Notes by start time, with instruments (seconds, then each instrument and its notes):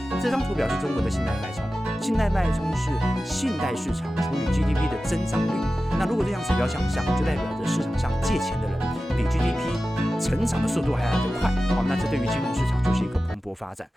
Already playing: upright bass C#2, steel-string acoustic guitar C#3, five-string banjo C#4 F#4, fiddle A#5
0.10 steel-string acoustic guitar F#3 A#3 C#4 F#4, mandolin A#3 F#4 C#5 F#5, five-string banjo C#4
0.26 five-string banjo F#4, fiddle G#5
0.40 upright bass F#1, steel-string acoustic guitar F#2, five-string banjo C#4, fiddle F#5
0.55 five-string banjo F#4, fiddle E5
0.68 steel-string acoustic guitar F#3 A#3 C#4 F#4, mandolin A#3 F#4 C#5 F#5, five-string banjo F#4, fiddle D#5
0.84 five-string banjo C#4, steel-string acoustic guitar C#4 F#4, fiddle D5
0.98 upright bass C#2, steel-string acoustic guitar F#2, five-string banjo F#4, fiddle C#5
1.13 five-string banjo F#4, fiddle E5
1.26 steel-string acoustic guitar G#2, mandolin A#3 F#4 C#5 F#5, five-string banjo C#4, fiddle G#5
1.43 five-string banjo F#4, fiddle F#5
1.57 upright bass A1, steel-string acoustic guitar A2, five-string banjo C#4, fiddle E5
1.72 five-string banjo A4, fiddle A4
1.85 steel-string acoustic guitar E3 A3 C#4 E4, mandolin A3 E4 C#5 A5, five-string banjo B4
2.00 steel-string acoustic guitar C#4 E4, five-string banjo A4
2.14 upright bass E1, steel-string acoustic guitar E2, five-string banjo B4, fiddle A5
2.30 five-string banjo A4, fiddle C#5
2.42 steel-string acoustic guitar E3 A3 C#4 E4, mandolin A3 E4 C#5 A5, five-string banjo A3, fiddle E5
2.59 five-string banjo A4, fiddle A5
2.72 upright bass B1, steel-string acoustic guitar B2, five-string banjo B3, fiddle B5
2.87 five-string banjo D#4, fiddle A5
3.00 steel-string acoustic guitar F#3 B3 D#4 F#4, mandolin B3 F#4 D#5 B5, five-string banjo F#4, fiddle B5
3.16 steel-string acoustic guitar D#4 F#4, five-string banjo B4, fiddle G#5
3.30 steel-string acoustic guitar F#2, upright bass F#2, five-string banjo D#4, fiddle F#5
3.46 five-string banjo F#4, fiddle D#5
3.59 steel-string acoustic guitar F#3 B3 D#4 F#4, mandolin B3 F#4 D#5 B5, five-string banjo B3
3.73 five-string banjo D#4, steel-string acoustic guitar D#4 F#4
3.88 steel-string acoustic guitar E2, upright bass E2, five-string banjo B3
4.05 five-string banjo G#4
4.16 steel-string acoustic guitar E3 G#3 B3 E4, mandolin B3 E4 B4 G#5, five-string banjo B4
4.32 five-string banjo B3, steel-string acoustic guitar B3 E4, resonator guitar played with a steel bar E4, fiddle C#5
4.46 upright bass B1, steel-string acoustic guitar F#2, resonator guitar played with a steel bar E4, five-string banjo B4, fiddle B4
4.62 resonator guitar played with a steel bar G#3, fiddle E4, five-string banjo G#4
4.75 steel-string acoustic guitar G#2, mandolin B3 E4 B4 G#5, five-string banjo B3, resonator guitar played with a steel bar B3, fiddle G#4
4.91 resonator guitar played with a steel bar D#4, five-string banjo E4, fiddle B4
5.04 upright bass A1, steel-string acoustic guitar A2, five-string banjo C#4, resonator guitar played with a steel bar E4, fiddle C#5
5.33 steel-string acoustic guitar E3 A3 C#4 E4, mandolin A3 E4 C#5 A5, five-string banjo B4
5.48 five-string banjo C#4, resonator guitar played with a steel bar C#4, steel-string acoustic guitar C#4 E4, fiddle A4
5.62 upright bass E1, steel-string acoustic guitar E2, five-string banjo B4
5.78 five-string banjo A4
5.90 steel-string acoustic guitar E3 A3 C#4 E4, mandolin A3 E4 C#5 A5, five-string banjo C#4
6.06 steel-string acoustic guitar C#4 E4, five-string banjo E4
6.20 upright bass B1, steel-string acoustic guitar B2, five-string banjo B3, resonator guitar played with a steel bar D#4, fiddle B4
6.35 five-string banjo D#4, resonator guitar played with a steel bar F#4, fiddle D#5
6.48 upright bass D#2, steel-string acoustic guitar F#3 B3 D#4 F#4, mandolin B3 F#4 D#5 B5, five-string banjo B4, resonator guitar played with a steel bar B4, fiddle G#5
6.63 five-string banjo B3, steel-string acoustic guitar D#4 F#4, resonator guitar played with a steel bar G#4, fiddle F5
6.78 upright bass C#2, steel-string acoustic guitar F#2, five-string banjo F#4, resonator guitar played with a steel bar B4, fiddle F#5
6.94 five-string banjo B3, resonator guitar played with a steel bar F#4, fiddle D#5
7.06 upright bass B1, steel-string acoustic guitar F#3 B3 D#4 F#4, mandolin B3 F#4 D#5 B5, five-string banjo D#4, resonator guitar played with a steel bar D#4, fiddle B4
7.21 resonator guitar played with a steel bar A3, steel-string acoustic guitar D#4 F#4, fiddle F#4, five-string banjo B4
7.36 upright bass A1, steel-string acoustic guitar A2, resonator guitar played with a steel bar A3, five-string banjo C#4, fiddle E4
7.51 five-string banjo A4
7.64 steel-string acoustic guitar E3 A3 C#4 E4, mandolin A3 E4 C#5 A5, five-string banjo B4
7.79 five-string banjo C#4, steel-string acoustic guitar C#4 E4
7.93 upright bass E1, steel-string acoustic guitar G#2, five-string banjo B4, resonator guitar played with a steel bar C#5, fiddle A5
8.09 resonator guitar played with a steel bar E4, five-string banjo A4, fiddle C#5
8.22 steel-string acoustic guitar F#2, mandolin A3 E4 C#5 A5, five-string banjo C#4, resonator guitar played with a steel bar A4, fiddle E5
8.37 five-string banjo E4, resonator guitar played with a steel bar C#5, fiddle A5
8.52 upright bass E1, steel-string acoustic guitar E2, five-string banjo B3
8.67 five-string banjo G#4
8.80 steel-string acoustic guitar E3 G#3 B3 E4, mandolin B3 E4 B4 G#5, five-string banjo B4
8.96 five-string banjo B3, steel-string acoustic guitar B3 E4, resonator guitar played with a steel bar E4, fiddle C#5
9.10 upright bass B1, steel-string acoustic guitar B2, resonator guitar played with a steel bar E4, fiddle B4, five-string banjo B4
9.25 resonator guitar played with a steel bar G#3, fiddle E4, five-string banjo G#4
9.38 steel-string acoustic guitar E3 G#3 B3 E4, mandolin B3 E4 B4 G#5, five-string banjo B3, resonator guitar played with a steel bar B3, fiddle G#4
9.54 steel-string acoustic guitar B3 E4, resonator guitar played with a steel bar D#4, five-string banjo E4, fiddle B4
9.68 upright bass A1, five-string banjo B3, resonator guitar played with a steel bar E4, fiddle C#5
9.74 five-string banjo C#4
9.84 five-string banjo A4
9.96 steel-string acoustic guitar E3 A3 C#4 E4, mandolin A3 E4 C#5 A5, five-string banjo B4
10.12 resonator guitar played with a steel bar C#4, five-string banjo A4, fiddle A4
10.25 upright bass E1, steel-string acoustic guitar E2, five-string banjo B4
10.41 five-string banjo A4
10.53 steel-string acoustic guitar E3 A3 C#4 E4, mandolin A3 E4 C#5 A5, five-string banjo C#4
10.69 steel-string acoustic guitar C#4 E4, five-string banjo B4
10.83 upright bass B1, steel-string acoustic guitar B2, five-string banjo B3, resonator guitar played with a steel bar D#4, fiddle B4
10.99 five-string banjo D#4, resonator guitar played with a steel bar F#4, fiddle D#5
11.11 steel-string acoustic guitar F#3 B3 D#4 F#4, mandolin B3 F#4 D#5 B5, resonator guitar played with a steel bar B4, five-string banjo B4, fiddle G#5
11.26 five-string banjo B3, steel-string acoustic guitar D#4 F#4, resonator guitar played with a steel bar G#4, fiddle F5
11.41 upright bass F#1, steel-string acoustic guitar F#2, five-string banjo F#4, resonator guitar played with a steel bar B4, fiddle F#5
11.57 five-string banjo B3, resonator guitar played with a steel bar F#4, fiddle D#5
11.69 steel-string acoustic guitar F#3 B3 D#4 F#4, mandolin B3 F#4 D#5 B5, resonator guitar played with a steel bar D#4, five-string banjo D#4, fiddle B4
11.84 resonator guitar played with a steel bar A3, steel-string acoustic guitar D#4 F#4, fiddle F#4, five-string banjo B4
11.98 upright bass A1, steel-string acoustic guitar A2, five-string banjo B3, resonator guitar played with a steel bar C#5, fiddle A5
12.06 five-string banjo C#4
12.13 resonator guitar played with a steel bar E4, fiddle C#5
12.26 steel-string acoustic guitar E3 A3 C#4 E4, mandolin A3 E4 C#5 A5, resonator guitar played with a steel bar A4, five-string banjo B4, fiddle E5
12.42 five-string banjo C#4, steel-string acoustic guitar C#4 E4, resonator guitar played with a steel bar C#5, fiddle A5
12.56 upright bass B1, steel-string acoustic guitar B2, five-string banjo B3, resonator guitar played with a steel bar D#5, fiddle B5
12.73 five-string banjo F#4
12.85 steel-string acoustic guitar F#3 B3 D#4 F#4, mandolin B3 F#4 D#5 B5, five-string banjo B4
13.00 five-string banjo B3, steel-string acoustic guitar D#4 F#4
13.14 upright bass E2, steel-string acoustic guitar E2, five-string banjo B3
13.28 five-string banjo E4, resonator guitar played with a steel bar F#4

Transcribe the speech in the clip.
这张图表是中国的信贷脉冲，信贷脉冲是信贷市场除以 GDP 的增长率。那如果这项指标向上，就代表着市场上借钱的人比 GDP。成长的速度还来得快，好，那这对于金融市场就是一个蓬勃发展。